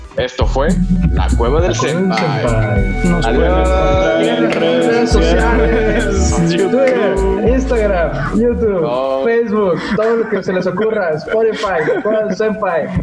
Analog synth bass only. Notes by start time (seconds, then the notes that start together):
0.41 E1
1.00 B1
1.45 G1
2.47 E1
2.76 E1
3.35 B1
3.81 G1
5.11 A1
5.70 E1
6.16 D2
7.17 A1
7.47 A1
8.05 E1
8.51 D2
9.52 E1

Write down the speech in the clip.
Esto fue La Cueva del La Cueva del Senpai. Nos Adiós. pueden encontrar en redes, sociales, Twitter, YouTube. Instagram, YouTube, No. Facebook, todo lo que se les ocurra, Spotify, La Cueva del Senpai.